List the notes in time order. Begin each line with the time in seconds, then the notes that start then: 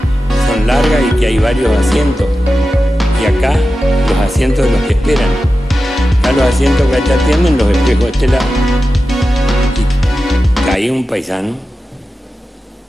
0.03 F#1, kick
0.30 B3 C#4 F#4 C#5
0.57 E1
0.71 B3 C#4 F#4 B4
0.84 snare, clap
1.11 F#1 F#4, kick
1.38 C#4 D4 F#4 B4, kick
1.65 B1 A4
1.92 B4, snare, clap
2.19 B1 B4, kick
2.46 C#4 D4 F#4 B4 C#5
2.73 A1 C#5, kick
3.00 snare, clap
3.14 C#4 D4 F#4 B4
3.27 B1 F#4, kick
3.54 A#3 C#4 F#4 A#4, kick
3.81 F#1 C#5
4.08 A#4, snare, clap
4.36 F#1, kick
4.50 B4
4.62 A#3 C#4 F#4 A#4
4.89 E1, kick
5.04 A#3 C#4 F#4 A#4
5.16 snare, clap
5.44 F#1, kick
5.70 C#4 D4 F#4 B4, kick, closed hi-hat, crash
5.85 closed hi-hat
5.97 B1, closed hi-hat
6.12 kick, closed hi-hat
6.24 C#4 D4 F#4 B4, snare, clap, closed hi-hat
6.39 B1, closed hi-hat
6.52 B1, closed hi-hat
6.66 C#4 D4 F#4 B4, closed hi-hat
6.79 kick, closed hi-hat
6.93 closed hi-hat
7.06 B1, closed hi-hat
7.20 B1, closed hi-hat
7.33 snare, clap, closed hi-hat
7.47 closed hi-hat
7.60 B1, closed hi-hat
7.74 C#4 D4 F#4 B4, closed hi-hat
7.87 closed hi-hat
8.01 closed hi-hat
8.14 F#1, closed hi-hat
8.28 B3 C#4 F#4 B4, kick, closed hi-hat
8.40 snare, clap, closed hi-hat
8.55 F#1, closed hi-hat
8.68 F#1, closed hi-hat
8.82 closed hi-hat
8.95 kick, closed hi-hat
9.09 B3 C#4 F#4 C#5, closed hi-hat
9.22 F#1, kick, closed hi-hat
9.36 F#1, closed hi-hat
9.49 snare, clap, closed hi-hat
9.63 closed hi-hat
9.76 F#1, closed hi-hat
9.90 closed hi-hat
10.03 C#4 D4 F#4 B4, kick, closed hi-hat
10.17 closed hi-hat
10.30 B1, closed hi-hat
10.44 kick, closed hi-hat
10.57 C#4 D4 F#4 B4, snare, clap, closed hi-hat
10.71 B1, closed hi-hat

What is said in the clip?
son largas y que hay varios asientos. Y acá los asientos de los que esperan. Acá los asientos que te atienden, los espejos de este lado. Y caí un paisano,